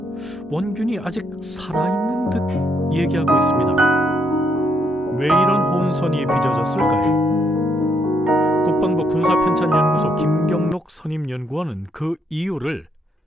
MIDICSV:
0, 0, Header, 1, 2, 480
1, 0, Start_track
1, 0, Key_signature, 6, "major"
1, 0, Tempo, 1142857
1, 724, Tempo, 1029160
1, 976, Time_signature, 9, 3, 24, 8
1, 2164, Tempo, 993377
1, 3604, Tempo, 958466
1, 5070, End_track
2, 0, Start_track
2, 0, Title_t, "Grand piano"
2, 0, Program_c, 0, 0
2, 0, Control_c, 0, 64, 127
2, 0, Note_on_c, 0, 42, 33
2, 0, Note_on_c, 0, 56, 29
2, 0, Note_on_c, 0, 58, 29
2, 0, Note_on_c, 0, 61, 31
2, 0, Note_on_c, 0, 66, 39
2, 0, Note_on_c, 0, 71, 41
2, 0, Note_on_c, 0, 75, 37
2, 0, Note_on_c, 0, 78, 49
2, 10, Note_off_c, 0, 58, 0
2, 10, Note_on_c, 0, 58, 26
2, 149, Note_off_c, 0, 56, 0
2, 230, Note_off_c, 0, 75, 0
2, 231, Note_off_c, 0, 66, 0
2, 231, Note_off_c, 0, 71, 0
2, 245, Note_off_c, 0, 78, 0
2, 251, Note_on_c, 0, 56, 26
2, 393, Note_off_c, 0, 58, 0
2, 490, Note_on_c, 0, 54, 24
2, 631, Note_off_c, 0, 56, 0
2, 727, Note_off_c, 0, 54, 0
2, 727, Note_on_c, 0, 82, 48
2, 731, Note_on_c, 0, 70, 42
2, 731, Note_on_c, 0, 78, 38
2, 732, Note_on_c, 0, 75, 38
2, 733, Note_on_c, 0, 56, 25
2, 958, Note_off_c, 0, 42, 0
2, 974, Note_on_c, 0, 42, 44
2, 980, Note_off_c, 0, 56, 0
2, 984, Control_c, 0, 64, 0
2, 988, Note_off_c, 0, 61, 0
2, 1070, Control_c, 0, 64, 127
2, 1105, Note_on_c, 0, 49, 32
2, 1219, Note_on_c, 0, 58, 38
2, 1290, Note_off_c, 0, 49, 0
2, 1336, Note_on_c, 0, 61, 36
2, 1406, Note_off_c, 0, 58, 0
2, 1436, Note_off_c, 0, 70, 0
2, 1436, Note_off_c, 0, 75, 0
2, 1436, Note_off_c, 0, 78, 0
2, 1449, Note_on_c, 0, 87, 71
2, 1452, Note_off_c, 0, 82, 0
2, 1452, Note_on_c, 0, 75, 54
2, 1454, Note_on_c, 0, 83, 56
2, 1455, Note_on_c, 0, 80, 50
2, 1456, Note_on_c, 0, 63, 41
2, 1523, Note_off_c, 0, 61, 0
2, 1571, Note_on_c, 0, 66, 42
2, 1643, Note_off_c, 0, 63, 0
2, 1672, Note_off_c, 0, 75, 0
2, 1673, Note_off_c, 0, 80, 0
2, 1673, Note_off_c, 0, 83, 0
2, 1682, Note_off_c, 0, 87, 0
2, 1683, Note_on_c, 0, 90, 74
2, 1688, Note_on_c, 0, 78, 58
2, 1689, Note_on_c, 0, 87, 59
2, 1691, Note_on_c, 0, 83, 59
2, 1693, Note_on_c, 0, 63, 37
2, 1760, Note_off_c, 0, 66, 0
2, 1814, Note_on_c, 0, 66, 38
2, 1881, Note_off_c, 0, 63, 0
2, 1930, Note_on_c, 0, 63, 45
2, 2001, Note_off_c, 0, 66, 0
2, 2043, Note_on_c, 0, 66, 39
2, 2118, Note_off_c, 0, 63, 0
2, 2165, Note_on_c, 0, 63, 36
2, 2235, Note_off_c, 0, 66, 0
2, 2286, Note_on_c, 0, 61, 33
2, 2358, Note_off_c, 0, 63, 0
2, 2386, Note_off_c, 0, 78, 0
2, 2386, Note_off_c, 0, 87, 0
2, 2387, Note_off_c, 0, 83, 0
2, 2399, Note_on_c, 0, 87, 76
2, 2402, Note_off_c, 0, 90, 0
2, 2402, Note_on_c, 0, 75, 55
2, 2404, Note_on_c, 0, 80, 54
2, 2405, Note_on_c, 0, 83, 54
2, 2407, Note_on_c, 0, 49, 33
2, 2478, Note_off_c, 0, 61, 0
2, 2524, Note_on_c, 0, 58, 35
2, 2597, Note_off_c, 0, 49, 0
2, 2642, Note_on_c, 0, 49, 39
2, 2714, Note_off_c, 0, 58, 0
2, 2765, Note_on_c, 0, 58, 36
2, 2834, Note_off_c, 0, 49, 0
2, 2862, Note_off_c, 0, 75, 0
2, 2863, Note_off_c, 0, 80, 0
2, 2863, Note_off_c, 0, 83, 0
2, 2876, Note_on_c, 0, 85, 60
2, 2879, Note_off_c, 0, 87, 0
2, 2879, Note_on_c, 0, 78, 56
2, 2881, Note_on_c, 0, 73, 50
2, 2881, Note_on_c, 0, 82, 53
2, 2885, Note_on_c, 0, 49, 36
2, 2956, Note_off_c, 0, 58, 0
2, 3007, Note_on_c, 0, 58, 34
2, 3077, Note_off_c, 0, 49, 0
2, 3104, Note_off_c, 0, 42, 0
2, 3106, Note_off_c, 0, 78, 0
2, 3107, Note_off_c, 0, 73, 0
2, 3107, Note_off_c, 0, 82, 0
2, 3118, Note_on_c, 0, 83, 67
2, 3121, Note_off_c, 0, 85, 0
2, 3123, Note_on_c, 0, 77, 52
2, 3124, Note_on_c, 0, 44, 38
2, 3124, Note_on_c, 0, 71, 51
2, 3125, Note_on_c, 0, 80, 50
2, 3126, Note_off_c, 0, 58, 0
2, 3134, Control_c, 0, 64, 0
2, 3222, Control_c, 0, 64, 127
2, 3246, Note_on_c, 0, 51, 35
2, 3368, Note_on_c, 0, 56, 33
2, 3438, Note_off_c, 0, 51, 0
2, 3487, Note_on_c, 0, 58, 36
2, 3558, Note_off_c, 0, 56, 0
2, 3608, Note_on_c, 0, 63, 38
2, 3678, Note_off_c, 0, 58, 0
2, 3728, Note_on_c, 0, 66, 40
2, 3799, Note_off_c, 0, 63, 0
2, 3824, Note_off_c, 0, 77, 0
2, 3825, Note_off_c, 0, 71, 0
2, 3826, Note_off_c, 0, 80, 0
2, 3841, Note_on_c, 0, 82, 65
2, 3842, Note_off_c, 0, 83, 0
2, 3848, Note_on_c, 0, 70, 49
2, 3849, Note_on_c, 0, 75, 50
2, 3850, Note_on_c, 0, 78, 49
2, 3851, Note_on_c, 0, 63, 38
2, 3918, Note_off_c, 0, 66, 0
2, 3970, Note_on_c, 0, 66, 38
2, 4038, Note_off_c, 0, 63, 0
2, 4096, Note_on_c, 0, 63, 40
2, 4157, Note_off_c, 0, 66, 0
2, 4214, Note_on_c, 0, 66, 39
2, 4280, Note_off_c, 0, 63, 0
2, 4303, Note_off_c, 0, 70, 0
2, 4303, Note_off_c, 0, 75, 0
2, 4304, Note_off_c, 0, 78, 0
2, 4319, Note_off_c, 0, 82, 0
2, 4326, Note_on_c, 0, 85, 71
2, 4335, Note_on_c, 0, 73, 53
2, 4335, Note_on_c, 0, 78, 45
2, 4335, Note_on_c, 0, 82, 53
2, 4337, Note_on_c, 0, 63, 36
2, 4400, Note_off_c, 0, 66, 0
2, 4447, Note_on_c, 0, 58, 37
2, 4523, Note_off_c, 0, 63, 0
2, 4554, Note_off_c, 0, 73, 0
2, 4554, Note_off_c, 0, 78, 0
2, 4554, Note_off_c, 0, 82, 0
2, 4566, Note_off_c, 0, 85, 0
2, 4568, Note_on_c, 0, 87, 64
2, 4572, Note_on_c, 0, 80, 48
2, 4573, Note_on_c, 0, 75, 50
2, 4573, Note_on_c, 0, 83, 48
2, 4574, Note_on_c, 0, 51, 39
2, 4638, Note_off_c, 0, 58, 0
2, 4689, Note_on_c, 0, 56, 35
2, 4762, Note_off_c, 0, 51, 0
2, 4807, Note_on_c, 0, 51, 37
2, 4879, Note_off_c, 0, 56, 0
2, 4930, Note_on_c, 0, 56, 34
2, 4997, Note_off_c, 0, 51, 0
2, 5051, Note_on_c, 0, 51, 37
2, 5070, Note_off_c, 0, 44, 0
2, 5070, Note_off_c, 0, 51, 0
2, 5070, Note_off_c, 0, 56, 0
2, 5070, Note_off_c, 0, 75, 0
2, 5070, Note_off_c, 0, 80, 0
2, 5070, Note_off_c, 0, 83, 0
2, 5070, Note_off_c, 0, 87, 0
2, 5070, End_track
0, 0, End_of_file